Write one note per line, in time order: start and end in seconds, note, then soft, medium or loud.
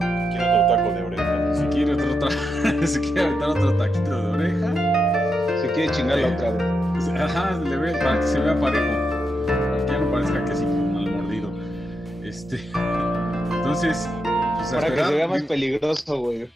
0.00 1.21 A#1 medium
0.00 1.20 F3 medium
0.00 0.77 F4 medium
0.00 1.97 G4 medium
0.00 1.21 A#4 medium
0.00 1.97 D5 medium
0.00 3.91 G5 medium
0.38 3.54 C5 medium
0.38 1.21 F5 medium
0.78 1.21 F4 medium
1.17 3.57 D2 medium
1.17 2.54 D#5 medium
1.57 3.56 D3 soft
1.98 2.77 G4 soft
1.98 5.13 D5 medium
2.38 3.17 D4 soft
2.78 6.58 G4 soft
3.18 7.08 D4 soft
3.18 5.31 A#4 medium
3.55 5.89 G2 medium
3.55 5.47 C5 medium
3.94 6.22 F3 soft
4.33 5.12 A4 soft
4.75 5.47 F4 soft
4.75 8.66 F5 medium
4.94 5.26 D#5 medium
5.13 5.89 A4 soft
5.13 7.92 D5 medium
5.32 5.62 A#4 medium
5.48 6.93 F4 soft
5.48 5.79 C5 medium
5.68 5.99 A#4 medium
5.87 8.06 D#2 medium
5.87 7.10 C5 medium
6.24 9.52 F3 soft
6.59 7.28 G4 soft
6.59 8.06 A#4 medium
6.95 7.64 F4 medium
7.29 8.05 G4 medium
7.65 8.73 F4 medium
7.94 8.06 D5 medium
8.00 9.50 D2 medium
8.00 10.29 C5 medium
8.37 9.50 A3 medium
8.66 8.78 D#5 medium
8.74 9.51 F4 medium
8.74 12.65 D5 medium
9.11 9.48 A4 medium
9.47 10.30 C2 medium
9.47 10.27 A4 medium
9.88 10.24 D4 soft
9.88 10.31 E4 medium
10.23 12.74 A#1 medium
10.23 13.13 A3 soft
10.23 14.15 D4 soft
10.28 13.50 F4 soft
10.28 14.18 A4 medium
11.06 14.26 A#4 medium
12.74 14.96 A#1 medium
12.74 15.00 D5 medium
12.74 15.00 D6 medium
12.94 13.32 C4 soft
13.14 13.88 A3 soft
13.33 13.68 C4 soft
13.51 14.23 F4 medium
13.51 15.00 C5 medium
13.51 15.00 C6 medium
13.69 14.04 C4 soft
13.89 14.58 A3 medium
14.05 14.41 C4 medium
14.24 15.00 F4 medium
14.24 15.00 A#4 medium
14.24 15.00 A#5 medium
14.42 14.77 C4 medium
14.59 15.00 A3 medium
14.78 15.00 C4 soft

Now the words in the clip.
Que quiere otro taco de oreja, dice. Que quiere otro se quiere aventar otro taquito de oreja. Se quiere chingar la otra, güey. Ajá, le ve, para que se vea parejo, ¿no? Para que ya no parezca quesito mal mordido. Este. Entonces. Pues para que se vea más peligroso, güey.